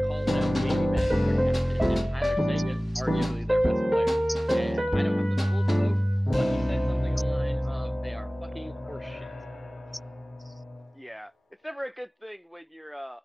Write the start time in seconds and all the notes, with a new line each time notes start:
Already playing: G1 C5
0.27 B2 E3 G3 D4, snare, hi-hat pedal
0.41 snare
0.55 snare
0.69 E3 G3 B3 D4, snare
0.97 C5, kick, crash
1.10 F1 G3 A3 C4 D4 B4, brush sweep, kick
1.38 C5
1.53 snare, hi-hat pedal
1.80 G3 A3 C4 F4 E5, kick, snare
1.95 snare, hi-hat pedal
2.21 D5, snare
2.37 A1 E3 G3 B3 D4, brush sweep, kick
3.07 E3 G3 B3 D4
3.22 snare, hi-hat pedal
3.50 C5
3.64 D#2 F3 G3 A#3 C#4, brush sweep, kick
3.92 A#4
4.07 snare, hi-hat pedal
4.35 snare
4.48 F3 G3 A#3 C#4 C5, snare, hi-hat pedal
4.77 B4
4.92 G2 F3 A3 B3 D4, brush sweep, kick
5.37 snare, hi-hat pedal
5.67 F3 A3 B3 D4, snare
6.26 B2 C3
6.32 C2 D4 C5, kick, crash
6.38 E4
6.65 cymbal swell